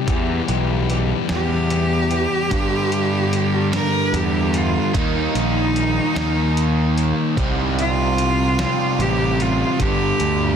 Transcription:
0.08 E2 E3 G3 B3 E4 G4, kick, closed hi-hat
0.48 B1 E3 G3 B3 G4, closed hi-hat
0.90 E3 G3 B3 G4, closed hi-hat
1.29 E2 E3 G3 B3 G4, snare, closed hi-hat
1.70 E3 G3 B3 G4, closed hi-hat
2.11 E3 G3 B3 G4, closed hi-hat
2.50 G2 D3 G3 B3 D4, kick, closed hi-hat
2.92 closed hi-hat
3.33 closed hi-hat
3.72 G2 D3 G3 A#4, snare, closed hi-hat
4.13 E2 G4, closed hi-hat
4.54 F4, closed hi-hat
4.94 D#2 D#3 G3 A#3 D#4, kick, closed hi-hat
5.35 A#1 D#4, closed hi-hat
5.76 closed hi-hat
6.15 D#2 D#3 A#3 D#4, snare, closed hi-hat
6.57 closed hi-hat
6.98 closed hi-hat
7.37 C2 C3 G3 C4 D#4, kick, closed hi-hat
7.79 F4, closed hi-hat
8.18 closed hi-hat
8.58 C3 G3 C4, snare, closed hi-hat
8.99 A1 G4, closed hi-hat
9.40 F4, closed hi-hat
9.79 G1 G2 D3 G3 B3 D4 G4, kick, closed hi-hat
10.20 D2, closed hi-hat

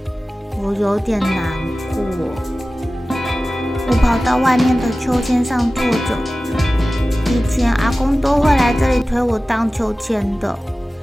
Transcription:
1.21 C4 E4 G4, shaker
1.28 G4 B4
1.45 shaker
1.79 shaker
1.93 shaker
2.12 shaker
2.44 shaker
2.59 shaker
2.78 shaker
3.10 C4 E4 G4, shaker
3.15 B4
3.24 C4 E4 G4, shaker
3.29 B4
3.44 shaker
3.79 shaker
3.88 C4 E4, kick, closed hi-hat
3.92 G4, shaker
3.98 B4
4.11 snare, shaker
4.25 closed hi-hat
4.44 snare, shaker
4.59 snare, closed hi-hat, shaker
4.78 snare, shaker
4.92 closed hi-hat
5.12 snare, shaker
5.25 closed hi-hat, shaker
5.45 closed hi-hat, shaker
5.59 closed hi-hat
5.77 C4 E4 G4, shaker
5.81 B4
5.91 C4 E4 G4, snare, closed hi-hat, shaker
5.96 B4
6.11 shaker
6.26 closed hi-hat
6.45 shaker
6.55 C4 E4
6.59 A1 G4, kick, closed hi-hat, shaker
6.64 B4
6.78 snare, shaker
6.92 closed hi-hat
7.11 closed hi-hat, shaker
7.26 snare, closed hi-hat, shaker
7.45 shaker
7.59 G1, closed hi-hat
7.78 snare, shaker
7.92 E1, closed hi-hat, shaker
8.11 shaker
8.26 closed hi-hat
8.43 C4 E4 G4, kick, shaker
8.48 B4
8.57 C4 E4 G4, snare, closed hi-hat, shaker
8.62 B4
8.78 kick, shaker
8.92 closed hi-hat

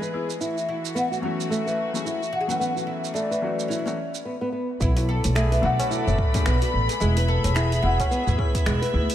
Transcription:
Already playing: E3 B3 E4 G#4
0.02 B4, shaker
0.12 G#3 B3 E4
0.30 shaker
0.40 E3 A3 E4 F#4, shaker
0.58 shaker
0.69 E4
0.85 shaker
0.95 B3 F#4, shaker
1.11 F#4, shaker
1.21 E3 F#3 A3 C#4
1.25 F#4
1.41 shaker
1.50 A3, shaker
1.66 B4, shaker
1.93 E3 F#3 A3 C#4 G#4, shaker
2.05 E4, shaker
2.23 shaker
2.33 F#4
2.41 G#4
2.47 E3 F#3 A3 C#4 F#4 B4, shaker
2.60 E3 A3 B3, shaker
2.76 F#4, shaker
2.87 E4
3.05 shaker
3.14 A3 D4, shaker
3.31 B4, shaker
3.41 E3 F#3 A3 C#4 F#4
3.60 shaker
3.68 C#4 E4, shaker
3.79 D4
3.85 E3 F#3 A3 C#4 F#4, shaker
4.15 shaker
4.25 B3
4.41 B3
4.52 B3
4.80 B1 B3 E4 A4 B4 D5 B5, kick, shaker
4.96 F#4, open hi-hat, tabla tin, shaker
5.09 A4
5.24 B1, open hi-hat, tabla tin, shaker
5.35 A3 G#4, finger snap, shaker
5.52 B4, open hi-hat, shaker
5.61 B1 D3 F#3 A3 B3 F#4
5.65 F#4
5.80 open hi-hat, tabla na, shaker
5.91 E4, shaker
6.07 F#1, tabla tin, tabla ge, shaker
6.18 kick, tabla na
6.33 D3 F#3 A3 B3 G#4, kick, open hi-hat, tabla na, shaker
6.46 B1 B3, finger snap, shaker
6.62 F#4, open hi-hat, shaker
6.74 A1
6.88 G#3 B3, open hi-hat, shaker
6.92 G#4
7.00 E1 G#3 E4 G#4 E5, shaker
7.17 B4, open hi-hat, tabla tin, shaker
7.28 A4
7.44 E1, open hi-hat, tabla tin, shaker
7.55 E4 G#4, finger snap, shaker
7.72 open hi-hat, shaker
7.82 E1 G#3 B3 E4 F#4
8.00 kick, open hi-hat, tabla na, shaker
8.11 B3, shaker
8.27 E2 G#3 B3 E4 F#4, tabla ge, shaker
8.37 G#3 B3 E4, kick, tabla na
8.55 kick, open hi-hat, shaker
8.66 E1 G#3, finger snap, shaker
8.82 B4, open hi-hat, shaker
8.92 D2 G#3 B3 E4
9.10 open hi-hat, shaker

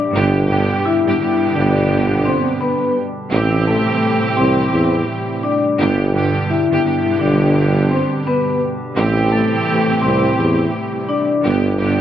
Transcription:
Already playing: C3 A3 D4 E4 G4 D5
0.13 G1 G2 B2 D3 G3 B3 D4 G4
0.47 G2 D3 B3 G4
0.85 E4 E5
1.05 G2 D3 B3 G4
1.18 G2 D3 B3 G4
1.42 G1
1.55 G1 D4 D5
2.25 C4 C5
2.61 B3 B4
3.30 A1 A2 C3 E3 G3 A3 C4 E4 G4
3.67 A3 A4
4.24 C2
4.37 C2 C4 C5
4.73 E2
5.43 D4 D5
5.78 G1 G2 B2 D3 B3 D4 G4
6.12 G2 D3 B3 G4
6.50 E4 E5
6.70 G2 D3 B3 G4
6.83 G2 D3 B3 G4
7.06 G1
7.20 G1 D4 D5
7.91 C4 C5
8.27 B3 B4
8.95 A1 A2 C3 E3 A3 C4 E4 G4
9.31 A3 A4
9.89 C2
10.02 C2 C4 C5
10.38 E2
11.09 D4 D5
11.43 G1 G2 B2 D3 G3 B3 D4 G4
11.77 G2 D3 B3 G4

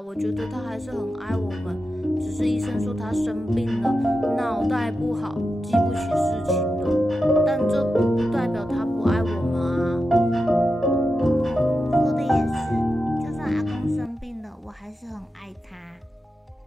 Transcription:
0.15 G#2
0.54 C4
0.92 G#4
1.29 F#2
1.65 F#3
2.03 D#4
2.39 G#2
2.74 G#3
3.11 D#4
3.48 A#2
3.85 C#4 G5
4.04 F5
4.23 A#4 D#5
4.59 G#2
4.97 D#3
5.36 G#3
5.73 F#2 F5
6.11 D#3 D#5
6.48 F#3 C#5
6.85 G#2 C5
7.22 D#3 D#5
7.29 C#5
7.36 D#5
7.59 G#3 C5
7.95 A#2 A#4
8.34 F3
8.69 C#4
9.05 F2
9.41 C3
9.77 F3
10.11 A#2 F5
10.47 F3 D#5
10.83 C#4 C#5
11.19 D#2 C5
11.56 C3 D#5
11.93 D#3 F5
12.29 D#2 G5
12.69 A#2
13.07 D#3
13.44 G#2
13.83 D#3

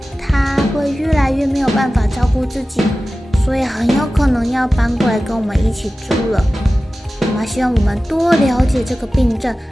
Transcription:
0.02 shaker
0.29 kick, shaker
0.46 shaker
0.58 snare, shaker
0.86 shaker
1.13 kick, shaker
1.41 shaker
1.55 shaker
1.68 snare, shaker
1.96 kick, shaker
2.11 snare, shaker
2.23 kick, shaker
2.50 shaker
2.79 snare, shaker
3.07 shaker
3.34 kick, shaker
3.62 shaker
3.77 shaker
3.89 snare, shaker
4.17 kick, shaker
4.44 shaker
4.72 kick, shaker
4.88 shaker
5.00 snare, shaker
5.28 shaker
5.55 kick, shaker
5.83 shaker
5.98 shaker
6.11 snare, shaker
6.38 kick, shaker
6.54 snare
6.66 kick, shaker
6.93 shaker
7.09 shaker
7.22 snare, shaker
7.49 shaker
7.77 kick, shaker
8.04 shaker
8.20 shaker
8.32 snare, shaker
8.60 kick, shaker
8.74 snare
8.87 shaker
9.14 kick, shaker

